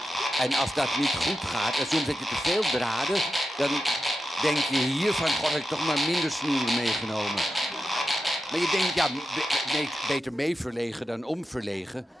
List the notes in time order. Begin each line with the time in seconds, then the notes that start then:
0.33 short guiro
0.51 short guiro
0.68 long guiro
1.03 short guiro
1.21 short guiro
1.38 long guiro
1.73 short guiro
1.91 short guiro
2.09 long guiro
2.45 short guiro
2.62 short guiro
2.80 long guiro
3.15 short guiro
3.33 short guiro
3.50 long guiro
3.85 short guiro
4.03 short guiro
4.20 long guiro
4.56 short guiro
4.73 short guiro
4.91 long guiro
5.26 short guiro
5.44 short guiro
5.62 long guiro
5.96 short guiro
6.14 short guiro
6.32 long guiro
6.67 short guiro
6.85 short guiro
7.02 long guiro
7.37 short guiro
7.55 short guiro
7.72 long guiro
8.07 short guiro
8.25 short guiro
8.43 long guiro
8.79 short guiro
8.97 short guiro
9.15 long guiro
9.50 short guiro
9.68 short guiro
9.85 long guiro